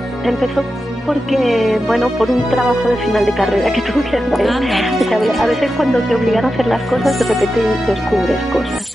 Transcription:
Already playing: B1 B2 F#3 F#4 A#4 C#5
0.10 A#3 C#4 G#4 C#5
0.42 F#4
0.68 A#3 A#4
1.11 B3 B4
1.24 A#3 C#4 E4 C#5
1.54 F#4
1.81 D#4 D#5
2.25 E4 E5
2.38 B1 B2 G#3 E4 G#4 B4 E5 B5
2.68 F#4
2.96 E4 G#4 G#5
3.39 F#4 F#5
3.53 G#3 E4 G#4 E5
3.96 C#4 C#5
4.10 B3 B4
4.66 B3 D#4 F#4 B4 D#5 F#5
4.97 C#5
5.25 D#4 D#5
5.67 C#4 C#5
5.80 B3 D#4 B4
6.25 G#3 G#4
6.39 F#3 F#4 B4
6.68 A#4
6.96 B1 B2 A#3 F#4 G#4 A#4 F#5
7.54 E4 E5
7.95 D#4 D#5
8.10 A#3 C#4 F#4 C#5
8.39 A#4
8.67 D#4 G#4 D#5

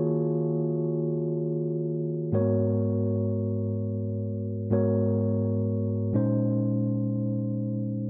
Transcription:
Already playing: D#3 A#3 F4 F#4 G#4 C#5
2.32 G#2 G#3 A#3 F#4 A#4 C#5
2.40 B3
4.70 G#2 G#3 B3 F#4 A#4 C#5
6.13 A#2 G#3 C#4 D#4 C5

